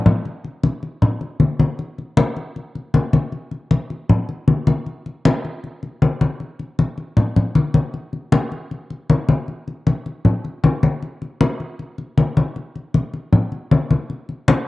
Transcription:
0.06 low conga medium
0.25 high conga soft
0.44 high conga soft
0.63 high conga medium
0.83 high conga soft
1.02 high conga soft
1.02 low conga medium
1.21 high conga soft
1.40 high conga medium
1.59 high conga medium
1.79 high conga soft
1.98 high conga soft
2.17 high conga loud
2.36 high conga soft
2.56 high conga soft
2.75 high conga soft
2.94 high conga medium
3.13 high conga medium
3.32 high conga soft
3.51 high conga soft
3.71 high conga medium
3.90 high conga soft
4.10 high conga soft
4.10 low conga medium
4.29 high conga soft
4.48 high conga medium
4.67 high conga medium
4.86 high conga soft
5.06 high conga soft
5.25 high conga loud
5.45 high conga soft
5.64 high conga soft
5.83 high conga soft
6.02 high conga medium
6.21 high conga medium
6.40 high conga soft
6.59 high conga soft
6.79 high conga medium
6.98 high conga soft
7.17 high conga soft
7.17 low conga medium
7.36 high conga soft
7.36 low conga medium
7.55 high conga medium
7.74 high conga medium
7.94 high conga soft
8.13 high conga soft
8.32 high conga medium
8.52 high conga soft
8.71 high conga soft
8.90 high conga soft
9.10 high conga medium
9.29 high conga medium
9.48 high conga soft
9.68 high conga soft
9.87 high conga medium
10.06 high conga soft
10.25 high conga soft
10.25 low conga medium
10.45 high conga soft
10.64 high conga medium
10.83 high conga medium
11.03 high conga soft
11.22 high conga soft
11.41 high conga medium
11.60 high conga soft
11.79 high conga soft
11.98 high conga soft
12.18 high conga medium
12.37 high conga medium
12.56 high conga soft
12.75 high conga soft
12.94 high conga medium
13.14 high conga soft
13.33 high conga soft
13.33 low conga medium
13.52 high conga soft
13.71 high conga medium
13.90 high conga medium
14.10 high conga soft
14.29 high conga soft
14.48 high conga loud

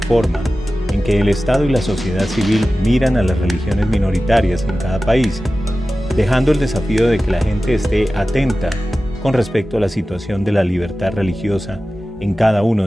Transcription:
0.00 0.20 E1 loud
0.00 1.11 E3 medium
0.00 2.59 E3 medium
0.00 6.07 F#3 medium
0.00 2.60 G#3 medium
0.00 2.59 D#4 medium
0.00 0.66 D#4 loud
0.00 2.60 F#4 medium
0.00 6.07 F#4 medium
0.00 2.59 D#5 loud
0.00 finger snap loud
0.00 closed hi-hat medium
0.24 0.45 E1 loud
0.24 0.88 G#4 medium
0.24 kick loud
0.24 closed hi-hat medium
0.35 cross-stick loud
0.45 0.87 E1 loud
0.45 0.66 A4 medium
0.45 kick loud
0.45 closed hi-hat medium
0.67 1.98 D#4 medium
0.67 0.88 G#4 medium
0.67 closed hi-hat medium
0.89 2.59 E1 loud
0.89 2.18 G#4 loud
0.89 1.30 B4 loud
0.89 kick loud
0.89 closed hi-hat medium
1.11 closed hi-hat medium
1.21 cross-stick medium
1.32 1.73 G#4 medium
1.32 closed hi-hat medium
1.54 cross-stick loud
1.54 closed hi-hat medium
1.76 2.63 E3 medium
1.76 snare medium
1.76 closed hi-hat medium
1.87 snare medium
1.98 snare medium
1.98 closed hi-hat medium
2.19 2.63 G#4 medium
2.19 snare loud
2.19 closed hi-hat medium
2.30 snare medium
2.41 snare loud
2.41 closed hi-hat medium
2.52 snare loud
2.62 3.19 F#1 loud
2.62 6.07 E3 medium
2.62 3.27 F#3 loud
2.62 6.07 A3 medium
2.62 3.03 G#4 loud
2.62 6.07 E5 medium
2.62 6.07 G#5 medium
2.62 kick loud
2.62 closed hi-hat medium
2.84 3.48 A3 medium
2.84 closed hi-hat medium
3.06 3.47 A4 medium
3.06 closed hi-hat medium
3.17 3.69 C#2 loud
3.28 4.58 F#3 medium
3.28 closed hi-hat medium
3.49 4.14 A3 medium
3.49 finger snap loud
3.49 closed hi-hat medium
3.71 3.92 F#1 loud
3.71 4.35 G#4 medium
3.71 kick loud
3.71 closed hi-hat medium
3.82 cross-stick loud
3.93 4.35 F#1 loud
3.93 4.14 B4 medium
3.93 kick medium
3.93 closed hi-hat medium
4.15 5.46 A3 medium
4.15 4.36 A4 medium
4.15 closed hi-hat medium
4.36 5.41 F#1 loud
4.36 5.66 G#4 loud
4.36 4.78 C#5 loud
4.36 kick loud
4.36 closed hi-hat medium
4.59 closed hi-hat medium
4.69 cross-stick loud
4.80 5.21 E5 medium
4.80 closed hi-hat medium
5.02 cross-stick loud
5.02 closed hi-hat medium
5.23 6.10 F#3 medium
5.23 finger snap loud
5.23 closed hi-hat medium
5.45 6.08 F#1 loud
5.45 kick loud
5.45 closed hi-hat medium
5.67 6.11 G#4 loud
5.67 5.88 D#5 medium
5.67 closed hi-hat medium
5.89 6.10 C#5 medium
5.89 closed hi-hat medium
6.10 7.15 E1 loud
6.10 9.55 E3 medium
6.10 6.75 E3 medium
6.10 9.55 G#3 medium
6.10 9.55 D#4 medium
6.10 6.51 F#4 loud
6.10 9.55 F#4 medium
6.10 9.55 D#5 medium
6.10 kick loud
6.10 closed hi-hat medium
6.32 6.97 D#4 medium
6.32 closed hi-hat medium
6.54 6.95 G#4 medium
6.54 closed hi-hat medium
6.76 8.06 E3 medium
6.76 closed hi-hat medium
6.98 7.62 D#4 medium
6.98 finger snap loud
6.98 closed hi-hat medium
7.19 7.40 E1 loud
7.19 7.84 G#4 loud
7.19 kick loud
7.19 closed hi-hat medium
7.30 cross-stick loud
7.41 7.83 E1 loud
7.41 7.62 A4 medium
7.41 kick loud
7.41 closed hi-hat medium
7.63 8.93 D#4 medium
7.63 7.84 G#4 medium
7.63 closed hi-hat medium
7.85 8.89 E1 loud
7.85 9.14 G#4 loud
7.85 8.25 B4 loud
7.85 kick loud
7.85 closed hi-hat medium
8.07 closed hi-hat medium
8.17 cross-stick medium
8.28 8.69 G#4 medium
8.28 closed hi-hat medium
8.50 cross-stick medium
8.50 closed hi-hat medium
8.72 9.59 E3 medium
8.72 finger snap loud
8.72 closed hi-hat medium
8.93 9.14 E1 loud
8.93 kick medium
8.93 closed hi-hat medium
9.15 9.58 G#4 medium
9.58 12.67 E3 medium
9.58 12.67 A3 medium
9.58 12.67 F#4 medium
9.58 9.99 G#4 medium
9.58 12.67 E5 medium
9.58 12.67 G#5 medium
10.02 10.43 A4 medium
10.89 11.10 B4 medium
11.11 11.32 A4 medium
11.32 11.73 C#5 loud
11.76 12.17 E5 medium
12.63 12.67 D#5 medium

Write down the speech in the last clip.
forma en que el Estado y la sociedad civil miran a las religiones minoritarias en cada país, dejando el desafío de que la gente esté atenta con respecto a la situación de la libertad religiosa en cada uno